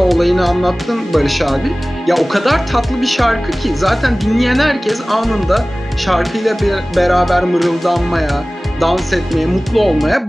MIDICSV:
0, 0, Header, 1, 4, 480
1, 0, Start_track
1, 0, Tempo, 681818
1, 1045, Time_signature, 4, 2, 24, 8
1, 7136, End_track
2, 0, Start_track
2, 0, Title_t, "String section"
2, 0, Program_c, 0, 48
2, 0, Note_on_c, 0, 61, 77
2, 0, Note_on_c, 0, 68, 99
2, 71, Note_off_c, 0, 61, 0
2, 74, Note_off_c, 0, 68, 0
2, 84, Note_on_c, 0, 53, 100
2, 90, Note_on_c, 0, 58, 82
2, 96, Note_on_c, 0, 61, 87
2, 102, Note_on_c, 0, 68, 98
2, 790, Note_off_c, 0, 53, 0
2, 798, Note_on_c, 0, 53, 97
2, 804, Note_on_c, 0, 60, 82
2, 807, Note_off_c, 0, 58, 0
2, 809, Note_off_c, 0, 68, 0
2, 810, Note_off_c, 0, 61, 0
2, 810, Note_on_c, 0, 63, 84
2, 817, Note_on_c, 0, 68, 105
2, 1025, Note_off_c, 0, 53, 0
2, 1028, Note_off_c, 0, 60, 0
2, 1031, Note_off_c, 0, 63, 0
2, 1033, Note_on_c, 0, 53, 100
2, 1035, Note_off_c, 0, 68, 0
2, 1039, Note_on_c, 0, 60, 82
2, 1045, Note_on_c, 0, 63, 96
2, 1052, Note_on_c, 0, 68, 102
2, 1710, Note_off_c, 0, 53, 0
2, 1713, Note_off_c, 0, 60, 0
2, 1716, Note_off_c, 0, 63, 0
2, 1719, Note_off_c, 0, 68, 0
2, 1758, Note_on_c, 0, 53, 94
2, 1765, Note_on_c, 0, 60, 84
2, 1771, Note_on_c, 0, 63, 91
2, 1777, Note_on_c, 0, 68, 103
2, 1985, Note_off_c, 0, 53, 0
2, 1988, Note_off_c, 0, 60, 0
2, 1991, Note_off_c, 0, 63, 0
2, 1995, Note_off_c, 0, 68, 0
2, 1995, Note_on_c, 0, 53, 101
2, 2002, Note_on_c, 0, 60, 88
2, 2008, Note_on_c, 0, 63, 85
2, 2014, Note_on_c, 0, 68, 109
2, 2895, Note_off_c, 0, 53, 0
2, 2898, Note_off_c, 0, 60, 0
2, 2901, Note_off_c, 0, 63, 0
2, 2904, Note_off_c, 0, 68, 0
2, 2952, Note_on_c, 0, 53, 92
2, 2959, Note_on_c, 0, 58, 83
2, 2965, Note_on_c, 0, 61, 92
2, 2971, Note_on_c, 0, 68, 106
2, 3629, Note_off_c, 0, 53, 0
2, 3633, Note_off_c, 0, 58, 0
2, 3636, Note_off_c, 0, 61, 0
2, 3639, Note_off_c, 0, 68, 0
2, 3679, Note_on_c, 0, 53, 94
2, 3685, Note_on_c, 0, 58, 90
2, 3691, Note_on_c, 0, 61, 80
2, 3698, Note_on_c, 0, 68, 102
2, 3905, Note_off_c, 0, 53, 0
2, 3908, Note_off_c, 0, 58, 0
2, 3912, Note_off_c, 0, 61, 0
2, 3915, Note_off_c, 0, 68, 0
2, 3924, Note_on_c, 0, 53, 96
2, 3931, Note_on_c, 0, 58, 78
2, 3937, Note_on_c, 0, 61, 87
2, 3944, Note_on_c, 0, 68, 99
2, 4629, Note_off_c, 0, 53, 0
2, 4637, Note_on_c, 0, 53, 99
2, 4643, Note_on_c, 0, 60, 83
2, 4648, Note_off_c, 0, 58, 0
2, 4648, Note_off_c, 0, 68, 0
2, 4650, Note_on_c, 0, 63, 85
2, 4651, Note_off_c, 0, 61, 0
2, 4656, Note_on_c, 0, 68, 101
2, 4865, Note_off_c, 0, 53, 0
2, 4868, Note_off_c, 0, 60, 0
2, 4871, Note_off_c, 0, 63, 0
2, 4873, Note_on_c, 0, 53, 94
2, 4874, Note_off_c, 0, 68, 0
2, 4879, Note_on_c, 0, 60, 83
2, 4885, Note_on_c, 0, 63, 91
2, 4891, Note_on_c, 0, 68, 101
2, 5550, Note_off_c, 0, 53, 0
2, 5553, Note_off_c, 0, 60, 0
2, 5556, Note_off_c, 0, 63, 0
2, 5559, Note_off_c, 0, 68, 0
2, 5598, Note_on_c, 0, 53, 96
2, 5605, Note_on_c, 0, 60, 87
2, 5612, Note_on_c, 0, 63, 88
2, 5618, Note_on_c, 0, 68, 103
2, 5825, Note_off_c, 0, 53, 0
2, 5828, Note_off_c, 0, 60, 0
2, 5832, Note_off_c, 0, 63, 0
2, 5835, Note_off_c, 0, 68, 0
2, 5835, Note_on_c, 0, 53, 100
2, 5841, Note_on_c, 0, 60, 89
2, 5847, Note_on_c, 0, 63, 86
2, 5853, Note_on_c, 0, 68, 106
2, 6735, Note_off_c, 0, 53, 0
2, 6738, Note_off_c, 0, 60, 0
2, 6741, Note_off_c, 0, 63, 0
2, 6744, Note_off_c, 0, 68, 0
2, 6794, Note_on_c, 0, 53, 91
2, 6800, Note_on_c, 0, 58, 83
2, 6806, Note_on_c, 0, 61, 91
2, 6813, Note_on_c, 0, 68, 105
2, 7136, Note_off_c, 0, 53, 0
2, 7136, Note_off_c, 0, 58, 0
2, 7136, Note_off_c, 0, 61, 0
2, 7136, Note_off_c, 0, 68, 0
2, 7136, End_track
3, 0, Start_track
3, 0, Title_t, "Fingered electric bass"
3, 0, Program_c, 1, 33
3, 0, Note_on_c, 1, 32, 85
3, 436, Note_off_c, 1, 32, 0
3, 468, Note_on_c, 1, 34, 87
3, 549, Note_off_c, 1, 34, 0
3, 811, Note_on_c, 1, 29, 103
3, 1004, Note_off_c, 1, 29, 0
3, 1049, Note_on_c, 1, 29, 104
3, 1356, Note_off_c, 1, 29, 0
3, 1766, Note_on_c, 1, 32, 87
3, 1961, Note_off_c, 1, 32, 0
3, 2250, Note_on_c, 1, 29, 89
3, 2444, Note_off_c, 1, 29, 0
3, 2488, Note_on_c, 1, 29, 92
3, 2682, Note_off_c, 1, 29, 0
3, 2730, Note_on_c, 1, 35, 92
3, 2924, Note_off_c, 1, 35, 0
3, 2966, Note_on_c, 1, 34, 103
3, 3274, Note_off_c, 1, 34, 0
3, 3688, Note_on_c, 1, 32, 83
3, 4276, Note_off_c, 1, 32, 0
3, 4305, Note_on_c, 1, 34, 85
3, 4388, Note_off_c, 1, 34, 0
3, 4650, Note_on_c, 1, 29, 102
3, 4844, Note_off_c, 1, 29, 0
3, 4888, Note_on_c, 1, 29, 102
3, 5195, Note_off_c, 1, 29, 0
3, 5606, Note_on_c, 1, 32, 87
3, 5802, Note_off_c, 1, 32, 0
3, 6089, Note_on_c, 1, 29, 95
3, 6283, Note_off_c, 1, 29, 0
3, 6329, Note_on_c, 1, 29, 91
3, 6523, Note_off_c, 1, 29, 0
3, 6571, Note_on_c, 1, 35, 95
3, 6764, Note_off_c, 1, 35, 0
3, 6808, Note_on_c, 1, 34, 108
3, 7115, Note_off_c, 1, 34, 0
3, 7136, End_track
4, 0, Start_track
4, 0, Title_t, "Drums"
4, 78, Note_on_c, 9, 42, 92
4, 82, Note_on_c, 9, 36, 97
4, 148, Note_off_c, 9, 42, 0
4, 152, Note_off_c, 9, 36, 0
4, 326, Note_on_c, 9, 42, 64
4, 328, Note_on_c, 9, 36, 95
4, 396, Note_off_c, 9, 42, 0
4, 398, Note_off_c, 9, 36, 0
4, 567, Note_on_c, 9, 39, 89
4, 568, Note_on_c, 9, 38, 110
4, 569, Note_on_c, 9, 42, 82
4, 637, Note_off_c, 9, 39, 0
4, 638, Note_off_c, 9, 38, 0
4, 640, Note_off_c, 9, 42, 0
4, 797, Note_on_c, 9, 42, 83
4, 808, Note_on_c, 9, 36, 93
4, 868, Note_off_c, 9, 42, 0
4, 879, Note_off_c, 9, 36, 0
4, 1043, Note_on_c, 9, 42, 89
4, 1113, Note_off_c, 9, 42, 0
4, 1284, Note_on_c, 9, 42, 67
4, 1354, Note_off_c, 9, 42, 0
4, 1525, Note_on_c, 9, 42, 99
4, 1528, Note_on_c, 9, 39, 94
4, 1529, Note_on_c, 9, 38, 118
4, 1595, Note_off_c, 9, 42, 0
4, 1598, Note_off_c, 9, 39, 0
4, 1600, Note_off_c, 9, 38, 0
4, 1665, Note_on_c, 9, 42, 50
4, 1736, Note_off_c, 9, 42, 0
4, 1763, Note_on_c, 9, 42, 75
4, 1764, Note_on_c, 9, 36, 87
4, 1834, Note_off_c, 9, 42, 0
4, 1835, Note_off_c, 9, 36, 0
4, 1902, Note_on_c, 9, 36, 92
4, 1972, Note_off_c, 9, 36, 0
4, 1997, Note_on_c, 9, 42, 88
4, 2001, Note_on_c, 9, 36, 98
4, 2067, Note_off_c, 9, 42, 0
4, 2071, Note_off_c, 9, 36, 0
4, 2244, Note_on_c, 9, 42, 64
4, 2247, Note_on_c, 9, 36, 96
4, 2314, Note_off_c, 9, 42, 0
4, 2317, Note_off_c, 9, 36, 0
4, 2486, Note_on_c, 9, 39, 88
4, 2487, Note_on_c, 9, 38, 112
4, 2489, Note_on_c, 9, 42, 83
4, 2556, Note_off_c, 9, 39, 0
4, 2558, Note_off_c, 9, 38, 0
4, 2559, Note_off_c, 9, 42, 0
4, 2717, Note_on_c, 9, 46, 58
4, 2728, Note_on_c, 9, 36, 95
4, 2787, Note_off_c, 9, 46, 0
4, 2798, Note_off_c, 9, 36, 0
4, 2860, Note_on_c, 9, 36, 94
4, 2930, Note_off_c, 9, 36, 0
4, 2963, Note_on_c, 9, 42, 91
4, 2964, Note_on_c, 9, 36, 110
4, 3033, Note_off_c, 9, 42, 0
4, 3035, Note_off_c, 9, 36, 0
4, 3204, Note_on_c, 9, 42, 66
4, 3274, Note_off_c, 9, 42, 0
4, 3445, Note_on_c, 9, 42, 94
4, 3448, Note_on_c, 9, 39, 94
4, 3450, Note_on_c, 9, 38, 116
4, 3516, Note_off_c, 9, 42, 0
4, 3519, Note_off_c, 9, 39, 0
4, 3520, Note_off_c, 9, 38, 0
4, 3586, Note_on_c, 9, 42, 52
4, 3657, Note_off_c, 9, 42, 0
4, 3685, Note_on_c, 9, 42, 72
4, 3755, Note_off_c, 9, 42, 0
4, 3822, Note_on_c, 9, 36, 94
4, 3893, Note_off_c, 9, 36, 0
4, 3918, Note_on_c, 9, 42, 87
4, 3921, Note_on_c, 9, 36, 100
4, 3988, Note_off_c, 9, 42, 0
4, 3992, Note_off_c, 9, 36, 0
4, 4165, Note_on_c, 9, 42, 64
4, 4168, Note_on_c, 9, 36, 98
4, 4236, Note_off_c, 9, 42, 0
4, 4238, Note_off_c, 9, 36, 0
4, 4407, Note_on_c, 9, 39, 87
4, 4408, Note_on_c, 9, 38, 110
4, 4410, Note_on_c, 9, 42, 83
4, 4478, Note_off_c, 9, 39, 0
4, 4479, Note_off_c, 9, 38, 0
4, 4481, Note_off_c, 9, 42, 0
4, 4638, Note_on_c, 9, 42, 83
4, 4648, Note_on_c, 9, 36, 98
4, 4708, Note_off_c, 9, 42, 0
4, 4719, Note_off_c, 9, 36, 0
4, 4883, Note_on_c, 9, 42, 90
4, 4954, Note_off_c, 9, 42, 0
4, 5124, Note_on_c, 9, 42, 66
4, 5194, Note_off_c, 9, 42, 0
4, 5365, Note_on_c, 9, 42, 97
4, 5368, Note_on_c, 9, 39, 90
4, 5370, Note_on_c, 9, 38, 117
4, 5435, Note_off_c, 9, 42, 0
4, 5439, Note_off_c, 9, 39, 0
4, 5440, Note_off_c, 9, 38, 0
4, 5505, Note_on_c, 9, 42, 51
4, 5575, Note_off_c, 9, 42, 0
4, 5603, Note_on_c, 9, 42, 73
4, 5604, Note_on_c, 9, 36, 90
4, 5674, Note_off_c, 9, 42, 0
4, 5675, Note_off_c, 9, 36, 0
4, 5742, Note_on_c, 9, 36, 95
4, 5813, Note_off_c, 9, 36, 0
4, 5837, Note_on_c, 9, 42, 87
4, 5841, Note_on_c, 9, 36, 99
4, 5907, Note_off_c, 9, 42, 0
4, 5912, Note_off_c, 9, 36, 0
4, 6084, Note_on_c, 9, 42, 64
4, 6087, Note_on_c, 9, 36, 93
4, 6155, Note_off_c, 9, 42, 0
4, 6158, Note_off_c, 9, 36, 0
4, 6326, Note_on_c, 9, 39, 86
4, 6328, Note_on_c, 9, 38, 105
4, 6329, Note_on_c, 9, 42, 86
4, 6397, Note_off_c, 9, 39, 0
4, 6398, Note_off_c, 9, 38, 0
4, 6400, Note_off_c, 9, 42, 0
4, 6557, Note_on_c, 9, 42, 84
4, 6568, Note_on_c, 9, 36, 92
4, 6628, Note_off_c, 9, 42, 0
4, 6639, Note_off_c, 9, 36, 0
4, 6804, Note_on_c, 9, 42, 87
4, 6805, Note_on_c, 9, 36, 113
4, 6874, Note_off_c, 9, 42, 0
4, 6876, Note_off_c, 9, 36, 0
4, 7045, Note_on_c, 9, 42, 68
4, 7116, Note_off_c, 9, 42, 0
4, 7136, End_track
0, 0, End_of_file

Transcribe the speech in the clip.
olayını anlattın Barış abi. Ya o kadar tatlı bir şarkı ki zaten dinleyen herkes anında şarkıyla be- beraber mırıldanmaya, dans etmeye, mutlu olmaya